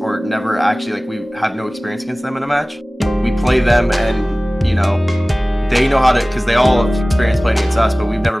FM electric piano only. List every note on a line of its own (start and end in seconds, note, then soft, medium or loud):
0.00 2.51 A#3 medium
0.00 2.52 C4 medium
0.00 2.53 D#4 medium
0.00 2.54 G4 medium
0.00 2.54 C5 medium
0.00 3.04 C#5 medium
3.00 6.61 G#3 medium
3.00 6.61 D#4 medium
3.00 6.62 F4 medium
3.05 6.63 G4 medium
3.05 6.64 C5 medium
6.64 8.30 G#3 medium
6.64 8.30 D#4 medium
6.64 8.30 F4 medium
6.68 8.30 G4 medium
6.68 6.74 D5 medium
6.76 8.30 D#5 medium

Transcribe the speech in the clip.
or never actually like we have no experience against them in a match. We play them and you know they know how to because they all have experience playing against us, but we've never